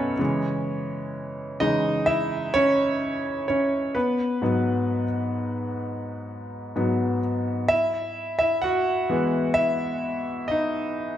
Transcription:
Already playing: B1 F#2 F#3 B3 C#4 D#4 A4 B4 C#5 D#5 E5 F#5 G#5 A5
0.19 C#3 E3 G#3
1.60 C#3 E3 G#3 D#4 D#5
2.06 E4 E5
2.54 C#4 C#5
3.48 C#4 C#5
3.95 B3 B4
4.42 G#2 F#3 B3
6.76 G#2 F#3 B3
7.68 E4 E5
8.39 E4 E5
8.62 F#4 F#5
9.09 E3 G#3 B3
9.54 E4 E5
10.48 D#4 D#5

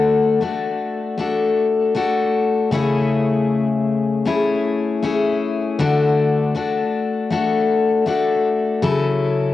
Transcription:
Already playing: D3 A3 D4 F#4 A4
0.41 A3 D4 F#4 A4
1.18 A3 D4 F#4 A4
1.95 A3 D4 F#4 A4
2.71 C#3 A3 C#4 E4 G#4
4.25 A3 C#4 E4 G#4
5.03 A3 C#4 E4 G#4
5.79 D3 A3 D4 F#4 A4
6.55 A3 D4 F#4 A4
7.30 A3 D4 F#4 A4
8.06 A3 D4 F#4 A4
8.82 C#3 F#3 C#4 E4 A4

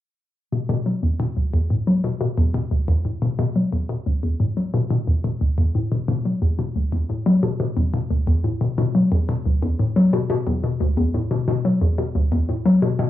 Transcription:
0.52 B2
0.69 B2
0.86 F#3
1.03 E2
1.20 B2
1.37 D2
1.54 E2
1.70 A2
1.87 F#3
2.04 B2
2.21 B2
2.38 E2
2.54 B2
2.71 D2
2.88 E2
3.05 A2
3.22 B2
3.39 B2
3.56 F#3
3.73 E2
3.89 B2
4.06 D2
4.23 E2
4.40 A2
4.57 F#3
4.74 B2
4.91 B2
5.08 E2
5.24 B2
5.41 D2
5.58 E2
5.75 A2
5.92 B2
6.08 B2
6.25 F#3
6.42 E2
6.59 B2
6.76 D2
6.92 E2
7.09 A2
7.26 F#3
7.43 B2
7.60 B2
7.77 E2
7.94 B2
8.10 D2
8.27 E2
8.44 A2
8.61 B2
8.78 B2
8.95 F#3
9.12 E2
9.29 B2
9.46 D2
9.63 E2
9.79 A2
9.96 F#3
10.13 B2
10.30 B2
10.47 E2
10.63 B2
10.80 D2
10.97 E2
11.14 A2
11.31 B2
11.48 B2
11.65 F#3
11.81 E2
11.98 B2
12.15 D2
12.32 E2
12.49 A2
12.66 F#3
12.82 B2
12.99 B2

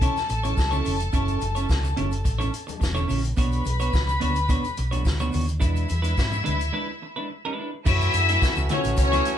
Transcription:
Already playing: A4 A5
0.01 C#4 E4 A4 C#5, kick, closed hi-hat, muted conga, shaker
0.17 muted clean electric guitar stroke, snare, closed hi-hat, muted conga, shaker
0.29 A1, muted clean electric guitar stroke, closed hi-hat, shaker
0.43 C#4 E4 A4 C#5, closed hi-hat, high conga, shaker
0.57 C#2, muted clean electric guitar stroke, kick, snare, muted conga, high conga, shaker
0.71 C#4 E4 A4 C#5, low conga, shaker
0.84 F1 C#4 E4 A4 C#5, open hi-hat, low conga, shaker
1.00 muted clean electric guitar stroke, closed hi-hat, shaker
1.13 F#1 C#4 E4 A4 C#5, kick, closed hi-hat, shaker
1.28 closed hi-hat, muted conga, shaker
1.40 F#1, muted clean electric guitar stroke, closed hi-hat, high conga, shaker
1.55 C#4 E4 A4 C#5, closed hi-hat, shaker
1.69 C#2, kick, snare, shaker
1.83 muted clean electric guitar stroke, closed hi-hat, muted conga, shaker
1.97 F#1 C#4 E4 A4 C#5, closed hi-hat, high conga, low conga
2.11 muted clean electric guitar stroke, closed hi-hat, shaker
2.24 A1, muted clean electric guitar stroke, kick, closed hi-hat, shaker
2.38 C#4 E4 A4 C#5, closed hi-hat, muted conga, shaker
2.52 muted clean electric guitar stroke, closed hi-hat, shaker
2.67 muted clean electric guitar stroke, closed hi-hat, high conga, shaker
2.80 E1, muted clean electric guitar stroke, kick, snare, muted conga, high conga, shaker
2.95 C#4 E4 A4 C#5, muted conga, low conga, shaker
3.08 A#1 C#4 E4 A4 C#5, open hi-hat, low conga, shaker
3.23 muted clean electric guitar stroke, closed hi-hat, shaker
3.37 B1 B3 D4 F#4 B4 C#5 B5, kick, closed hi-hat, shaker
3.52 closed hi-hat, muted conga, shaker
3.65 B1, muted clean electric guitar stroke, closed hi-hat, high conga, shaker
3.80 B3 D4 F#4 C#5, closed hi-hat, shaker
3.93 C#2, kick, snare, muted conga, shaker
4.07 muted clean electric guitar stroke, closed hi-hat, muted conga, shaker
4.20 D2 B3 D4 F#4 C#5, closed hi-hat, high conga, low conga
4.35 muted clean electric guitar stroke, closed hi-hat, shaker
4.49 B3 D4 F#4 C#5, kick, closed hi-hat, shaker
4.64 muted clean electric guitar stroke, closed hi-hat, muted conga, shaker
4.77 B1, muted clean electric guitar stroke, closed hi-hat, shaker
4.91 B3 D4 F#4 C#5, closed hi-hat, high conga, shaker
5.05 D2, kick, snare, muted conga, high conga, shaker
5.19 B3 D4 F#4 C#5, muted conga, low conga, shaker
5.32 D#2 B3 D4 F#4 C#5, open hi-hat, low conga, shaker
5.48 muted clean electric guitar stroke, closed hi-hat, shaker
5.60 E2 G#3 D4 E4 B4 E5, kick, closed hi-hat, shaker
5.76 closed hi-hat, shaker
5.88 E2, muted clean electric guitar stroke, closed hi-hat, high conga, shaker
6.02 G#3 D4 E4 B4, closed hi-hat, shaker
6.18 G#2, kick, snare, shaker
6.32 muted clean electric guitar stroke, muted conga, shaker
6.44 D2 G#3 D4 E4 B4, closed hi-hat, high conga, low conga
6.59 muted clean electric guitar stroke, closed hi-hat, shaker
6.73 G#3 D4 E4 B4
6.89 muted clean electric guitar stroke
7.02 muted clean electric guitar stroke
7.16 G#3 D4 E4 B4
7.30 muted clean electric guitar stroke
7.45 G#3 D4 E4 B4
7.58 G#3 D4 E4 B4
7.73 muted clean electric guitar stroke
7.85 F#2 E3 F#3 A3 C#4 E4 F#4 C#5 E5, kick, crash, shaker
8.01 closed hi-hat, shaker
8.13 F#2, muted clean electric guitar stroke, closed hi-hat, high conga, shaker
8.28 A3 E4 F#4 E5, closed hi-hat, shaker
8.42 muted clean electric guitar stroke, kick, snare, muted conga, shaker
8.56 C#2, muted clean electric guitar stroke, shaker
8.69 A3 C#4 E4 F#4 C#5 E5, closed hi-hat, low conga, shaker
8.84 A1 A3 E4 F#4 C#5, closed hi-hat, shaker
8.97 C#2 C#4 C#5, muted clean electric guitar stroke, kick, closed hi-hat, shaker
9.12 A3 E4 F#4 C#5, snare, closed hi-hat, shaker
9.25 A3 E4 F#4 E5, closed hi-hat, shaker

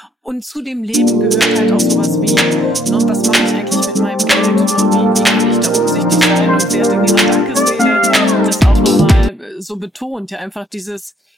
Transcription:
0.93 G3 A#3 D4 F4 A4 G5, shaker
1.08 shaker
1.30 G3 A#3 D4 F4 A4, shaker
1.42 clap, shaker
1.56 shaker
1.79 F3 C4 D4 D#4 A#4, shaker
1.89 D#3 C5 D5 F5, shaker
2.04 shaker
2.26 F3 C4 D4 D#4 A#4, shaker
2.38 clap, shaker
2.51 shaker
2.61 F3 C4 D4 D#4 A#4 C5
2.76 shaker
2.85 G3 A#3 D4 F4 G4 A#4 A5, shaker
3.00 shaker
3.22 G3 A#3 D4 F4 A4, shaker
3.34 clap, shaker
3.48 shaker
3.58 C5
3.71 G3 A3 C4 D#4 A4 D5, shaker
3.82 shaker
3.95 G3 A3 C4 D#4 A4, shaker
4.18 G3 A3 C4 D#4 A4, shaker
4.29 D5, clap, shaker
4.44 shaker
4.53 G3 A3 C4 D#4 A4 D5
4.68 shaker
4.77 G3 A#3 D4 F4 A4 F5, shaker
4.92 shaker
5.14 G3 A#3 D4 F4 A4, shaker
5.26 clap, shaker
5.40 shaker
5.63 F3 C4 D4 D#4 A#4, shaker
5.74 D#3 C5 D5 F5, shaker
5.87 shaker
6.11 F3 C4 D4 D#4 A#4, shaker
6.22 clap, shaker
6.36 shaker
6.46 F3 C4 D4 D#4 A#4 C5
6.60 shaker
6.69 G3 A#3 D4 F4 G4 A#4 A5, shaker
6.84 shaker
7.07 G3 A#3 D4 F4 A4, shaker
7.18 clap, shaker
7.32 shaker
7.41 C5 A5
7.55 G3 A3 C4 D#4 A4 D5, shaker
7.67 shaker
7.79 G3 A3 C4 D#4 A4 F5, shaker
8.02 G3 A3 C4 D#4 A4, shaker
8.14 clap, shaker
8.28 shaker
8.37 G3 A3 C4 D#4 A4
8.52 shaker
8.61 G1 G3 A#3 D4 F4 A4 A5, kick, clap, closed hi-hat
8.75 closed hi-hat
8.86 G2, open hi-hat
8.98 G3 A#3 D4 F4 A4, muted fingered electric bass stroke, closed hi-hat, tambourine, high conga, low conga
9.09 G1, kick, clap, closed hi-hat
9.23 closed hi-hat

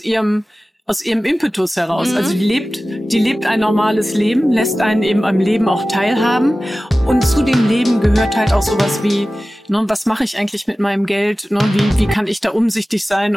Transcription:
1.90 E3 G3 A3 C4 G4
2.09 G4
2.22 E3 G3 A3 C4 E4 G4
2.83 E3 G3 A3 C4 G4
3.16 G4
3.66 E3 G3 A3 C4 G4 A4
4.41 D3 F#3 A3 C4 F#4
4.59 F#4
4.72 D3 F#3 A3 C4 E4 F#4
5.34 D3 F3 G3 B3 F4
5.66 G4
6.16 D3 F3 G3 B3 F4 A4
6.90 E3 G3 A3 C4 G4, kick, closed hi-hat
7.10 G4
7.21 E3 G3 A3 C4 E4 G4, kick, closed hi-hat
7.53 cross-stick, snare, closed hi-hat
7.83 E3 G3 A3 C4 G4, closed hi-hat
8.04 kick
8.16 G4, closed hi-hat
8.47 kick, closed hi-hat
8.65 E3 G3 A3 C4 G4 A4, closed hi-hat
8.80 cross-stick, snare, closed hi-hat
9.10 closed hi-hat
11.60 snare
11.79 snare
11.90 A1 E3 G3 A3 C4 G4, kick, closed hi-hat
12.09 G4

